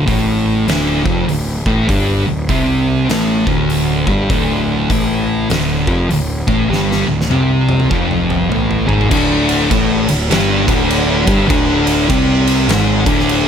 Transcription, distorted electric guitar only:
0.06 0.66 A2 loud
0.06 0.67 A3 loud
0.68 1.04 D2 loud
0.68 1.05 D3 loud
1.05 1.27 F2 medium
1.05 1.27 F3 medium
1.29 1.58 D2 medium
1.66 1.88 A2 medium
1.66 1.88 A3 medium
1.88 2.25 G2 loud
1.88 2.25 G3 loud
2.27 2.45 D2 medium
2.49 3.09 C3 loud
2.49 3.09 C4 loud
3.10 3.46 A2 loud
3.10 3.46 A3 loud
3.47 4.06 D2 medium
3.47 4.06 D3 loud
4.07 4.29 G2 medium
4.07 4.30 G3 loud
4.31 4.90 D2 loud
4.31 4.90 D3 loud
4.91 5.50 A2 medium
4.91 5.50 A3 loud
5.50 5.86 D2 loud
5.50 5.86 D3 loud
5.88 6.09 F2 medium
5.88 6.10 F3 loud
6.10 6.40 D2 medium
6.47 6.69 A2 medium
6.47 6.70 A3 loud
6.69 7.06 G2 medium
6.69 7.07 G3 loud
7.07 7.26 D2 medium
7.30 7.90 C3 loud
7.30 7.90 C4 loud
7.90 8.49 F2 medium
7.90 8.50 F3 loud
8.50 8.86 A2 medium
8.50 8.87 A3 medium
8.87 9.09 G#2 medium
8.87 9.10 G#3 medium
9.10 9.69 D2 loud
9.10 9.70 D3 loud
9.70 10.06 A2 loud
9.70 10.07 A3 loud
10.07 10.25 D2 medium
10.30 10.66 G2 loud
10.30 10.66 G3 loud
10.67 11.26 D2 medium
10.67 11.26 D3 loud
11.26 11.48 G2 medium
11.26 11.49 G3 medium
11.48 12.08 D2 loud
11.48 12.08 D3 loud
12.10 12.68 C3 loud
12.10 12.69 C4 loud
12.69 13.05 G#2 loud
12.69 13.05 G#3 loud
13.06 13.48 D2 medium
13.06 13.48 D3 loud

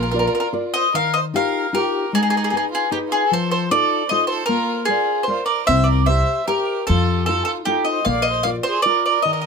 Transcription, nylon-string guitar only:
0.00 0.13 A#3 medium
0.14 0.46 F4 soft
0.14 0.46 A#4 soft
0.14 0.46 D5 medium
0.53 0.85 F4 soft
0.53 0.86 A#4 soft
0.53 0.86 D5 medium
0.94 1.33 D#3 soft
1.34 1.66 D#4 soft
1.34 1.66 F4 soft
1.34 1.66 G4 medium
1.73 2.05 D#4 medium
1.73 2.06 F4 soft
1.73 2.06 G4 medium
2.13 2.52 G#3 medium
2.52 2.84 D#4 soft
2.52 2.85 G#4 soft
2.52 2.85 B4 medium
2.92 3.23 D#4 medium
2.92 3.24 G#4 soft
2.92 3.24 B4 medium
3.31 3.70 F3 medium
3.71 4.03 D#4 soft
3.71 4.02 F4 soft
3.71 4.03 A4 medium
4.11 4.42 D#4 medium
4.11 4.42 F4 medium
4.11 4.43 A4 medium
4.49 4.88 A#3 medium
4.88 5.20 A#4 soft
4.88 5.21 C5 soft
4.88 5.21 D5 soft
5.28 5.60 A#4 medium
5.28 5.61 C5 soft
5.28 5.61 D5 medium
5.69 6.08 C4 medium
6.08 6.41 G4 soft
6.08 6.41 C5 soft
6.08 6.41 E5 soft
6.48 6.80 G4 soft
6.48 6.81 C5 soft
6.48 6.81 E5 medium
6.89 7.28 F3 medium
7.29 7.60 D#4 soft
7.29 7.60 F4 soft
7.29 7.61 A4 medium
7.67 7.99 D#4 medium
7.67 7.99 F4 soft
7.67 7.99 A4 medium
8.06 8.45 A#3 medium
8.45 8.77 F4 soft
8.45 8.78 A#4 soft
8.45 8.78 D5 medium
8.86 9.18 F4 medium
8.86 9.18 A#4 soft
8.86 9.18 D5 medium
9.25 9.46 D#3 medium

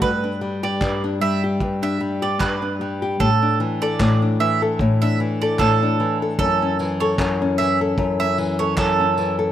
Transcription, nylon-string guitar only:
0.00 0.81 G2 medium
0.00 0.11 A3 medium
0.00 0.11 E4 medium
0.00 0.10 F#4 medium
0.24 1.03 D4 medium
0.41 1.20 G3 medium
0.63 1.42 G4 medium
0.82 1.60 G2 medium
1.04 1.82 D4 medium
1.22 1.99 G3 medium
1.44 2.21 G4 medium
1.61 2.39 G2 medium
1.82 2.62 D4 medium
2.01 2.80 G3 medium
2.22 3.01 G4 medium
2.40 3.19 G2 medium
2.62 3.42 D4 medium
2.81 3.29 G3 medium
3.02 3.29 G4 medium
3.20 3.99 A2 medium
3.42 4.21 D4 medium
3.60 4.40 E3 medium
3.82 4.62 A4 medium
4.00 4.79 A2 medium
4.22 5.02 D4 medium
4.40 5.20 E3 medium
4.62 5.42 A4 medium
4.81 5.59 A2 medium
5.03 5.82 D4 medium
5.20 5.99 E3 medium
5.43 6.22 A4 medium
5.60 6.39 A2 medium
5.83 6.48 D4 soft
6.00 6.79 E3 medium
6.22 7.01 A4 medium
6.40 7.18 F#2 medium
6.62 7.41 C#4 medium
6.80 7.59 E3 medium
7.02 7.81 A4 medium
7.19 7.97 F#2 medium
7.42 8.20 C#4 medium
7.60 8.38 E3 medium
7.81 8.60 A4 medium
7.98 8.77 F#2 medium
8.21 8.99 C#4 medium
8.38 9.17 E3 medium
8.60 9.38 A4 medium
8.78 9.51 F#2 medium
9.00 9.51 C#4 medium
9.18 9.51 E3 medium
9.39 9.51 A4 medium

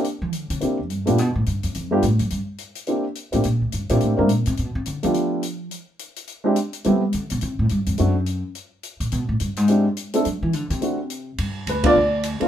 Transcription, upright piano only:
0.61 0.76 A#3 soft
0.61 0.77 C4 soft
0.61 0.77 D4 soft
0.61 0.77 E4 soft
0.61 0.77 G4 medium
1.06 1.16 A3 medium
1.06 1.17 B3 medium
1.06 1.17 D4 medium
1.06 1.17 F4 medium
1.06 1.17 G4 medium
1.91 2.02 A3 medium
1.91 2.02 B3 medium
1.91 2.02 D4 medium
1.91 2.02 F4 medium
1.91 2.02 G4 medium
2.87 3.03 A#3 medium
2.87 3.03 C4 soft
2.87 3.04 D4 soft
2.87 3.03 E4 soft
2.87 3.04 G4 medium
3.32 3.43 A#3 medium
3.32 3.43 C4 soft
3.32 3.43 D4 medium
3.32 3.44 E4 soft
3.32 3.44 G4 medium
3.90 4.16 A#3 medium
3.90 4.16 C4 medium
3.90 4.17 D4 medium
3.90 4.17 E4 medium
3.90 4.17 G4 medium
4.17 4.28 A#3 medium
4.17 4.28 C4 medium
4.17 4.29 D4 medium
4.17 4.29 E4 medium
4.17 4.29 A#4 medium
5.03 5.41 A3 medium
5.03 5.41 B3 soft
5.03 5.41 D4 medium
5.03 5.41 F4 medium
5.03 5.41 G4 medium
6.44 6.55 G#3 medium
6.44 6.55 C4 medium
6.44 6.55 D4 medium
6.44 6.56 E4 medium
6.44 6.56 G4 medium
6.85 7.00 A3 medium
6.85 7.00 B3 medium
6.85 7.00 C4 medium
6.85 7.01 E4 medium
6.85 7.01 G4 medium
7.98 8.14 A3 medium
7.98 8.14 C4 soft
7.98 8.14 D4 soft
7.98 8.14 E4 soft
7.98 8.14 F#4 medium
9.68 9.84 G#3 medium
9.68 9.84 C4 soft
9.68 9.84 D4 medium
9.68 9.84 E4 medium
9.68 9.84 G4 medium
10.14 10.24 A3 medium
10.14 10.24 C4 medium
10.14 10.24 D4 medium
10.14 10.25 E4 medium
10.14 10.25 A4 medium
10.81 10.97 A3 soft
10.81 10.97 C4 soft
10.81 10.97 D4 soft
10.81 10.98 E4 soft
10.81 10.98 F#4 medium
11.69 11.85 B4 medium
11.83 11.94 A3 medium
11.83 11.94 B3 medium
11.83 11.95 D4 medium
11.83 11.95 F4 medium
11.83 12.22 D5 loud
12.40 12.47 A3 medium
12.40 12.47 B3 medium
12.40 12.47 D4 medium
12.40 12.47 F4 medium

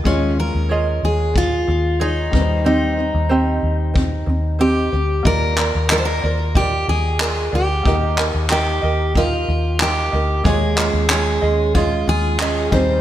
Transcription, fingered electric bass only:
0.05 0.50 D#2 loud
0.55 0.99 D#2 medium
1.03 1.64 D#2 medium
1.68 2.29 D#2 loud
2.33 3.10 D#2 medium
3.14 3.59 D#2 medium
3.63 4.24 D#2 medium
4.27 4.88 D#2 medium
4.93 5.23 D2 medium
5.25 5.70 D#2 medium
5.75 6.19 D#2 medium
6.24 6.84 D#2 medium
6.88 7.49 D#2 medium
7.53 7.83 D2 medium
7.85 8.30 D#2 medium
8.34 8.79 D#2 medium
8.83 9.44 D#2 medium
9.48 10.09 D#2 medium
10.13 10.43 D2 medium
10.45 10.90 D#2 loud
10.93 11.39 D#2 loud
11.42 12.03 D#2 medium
12.07 12.69 D#2 loud
12.72 13.00 D#2 loud

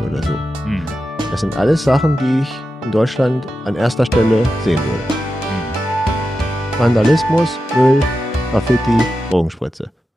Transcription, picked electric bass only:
0.00 0.17 A1 medium
0.23 1.03 D2 medium
1.19 1.73 A1 medium
1.84 2.12 D2 medium
4.12 4.26 G1 loud
4.44 5.74 G1 medium
5.74 6.01 G2 medium
6.07 6.34 G1 loud
6.39 7.46 G1 medium
8.01 8.15 B1 loud
8.34 9.32 B1 loud

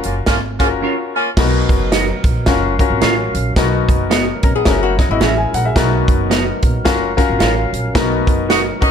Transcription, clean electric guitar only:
0.82 0.94 C#4 medium
0.82 0.94 F4 medium
0.82 0.95 A#4 medium
0.82 0.95 C#5 medium
1.92 2.04 D#4 medium
1.92 2.04 F#4 loud
1.92 2.04 A#4 medium
1.92 2.05 D#5 loud
3.01 3.13 C#4 medium
3.01 3.13 F4 medium
3.01 3.14 A#4 medium
3.01 3.14 C#5 medium
4.10 4.22 B3 medium
4.10 4.23 F#4 medium
4.10 4.23 A#4 medium
4.10 4.23 D#5 loud
5.20 5.32 C#4 medium
5.20 5.33 F#4 medium
5.20 5.33 A#4 loud
5.20 5.33 E5 loud
6.30 6.42 B3 medium
6.30 6.42 F#4 medium
6.30 6.43 A#4 loud
6.30 6.43 D#5 medium
7.39 7.52 F4 medium
7.39 7.52 A#4 medium
7.39 7.52 C#5 medium
7.39 7.53 F5 medium
8.49 8.61 D#4 medium
8.49 8.62 F#4 medium
8.49 8.62 A#4 loud
8.49 8.62 D#5 loud

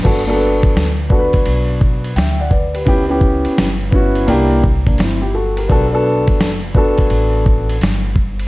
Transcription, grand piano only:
0.03 0.19 B3 medium
0.03 0.19 D4 medium
0.03 0.20 F#4 medium
0.03 0.21 A4 medium
0.26 0.31 A#3 medium
0.26 0.83 D4 medium
0.26 0.84 F#4 medium
0.26 0.84 A4 medium
0.32 0.86 B3 medium
1.09 2.08 B3 medium
1.09 2.08 D4 medium
1.09 2.09 F#4 medium
1.09 1.20 A4 medium
1.19 2.13 B4 medium
2.16 2.38 E5 medium
2.16 2.38 G5 medium
2.39 2.50 D5 medium
2.39 2.51 F#5 medium
2.51 2.72 B4 medium
2.51 2.73 D5 medium
2.74 2.87 G4 medium
2.74 3.08 B4 medium
2.85 3.01 B3 medium
2.85 3.02 C#4 medium
2.85 3.02 E4 medium
2.85 3.03 G4 loud
3.07 3.64 B3 medium
3.07 3.65 C#4 medium
3.07 3.66 E4 medium
3.07 3.66 G4 medium
3.91 4.27 B3 medium
3.91 4.28 C#4 medium
3.91 4.27 E4 medium
3.91 4.29 F#4 medium
4.26 4.63 A#3 loud
4.26 4.63 D4 medium
4.26 4.64 E4 medium
4.26 4.64 G4 medium
4.87 4.99 A#3 medium
4.87 4.98 D4 medium
4.99 5.21 C4 medium
4.99 5.21 E4 medium
5.22 5.34 E4 medium
5.22 5.34 G4 medium
5.34 5.56 F#4 medium
5.34 5.56 A4 medium
5.57 5.91 G4 medium
5.57 5.91 A#4 medium
5.68 5.84 B3 medium
5.68 5.84 D4 medium
5.68 5.85 F#4 medium
5.68 5.86 A4 loud
5.91 6.47 B3 medium
5.91 6.48 D4 medium
5.91 6.49 F#4 medium
5.91 6.49 A4 loud
6.74 7.73 B3 medium
6.74 7.73 D4 medium
6.74 7.74 F#4 medium
6.74 7.74 A4 loud

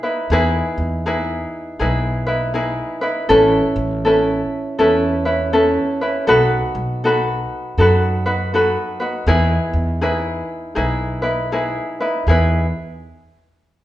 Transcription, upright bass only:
0.30 0.61 E2 loud
0.78 1.44 E2 medium
1.80 2.77 B1 medium
3.30 3.60 A1 loud
3.76 4.42 A1 loud
4.79 5.76 E2 loud
6.28 6.58 B1 loud
6.75 7.42 B1 medium
7.78 8.75 F#2 medium
9.27 9.57 E2 loud
9.73 10.41 E2 medium
10.77 11.74 B1 medium
12.27 12.71 E2 loud

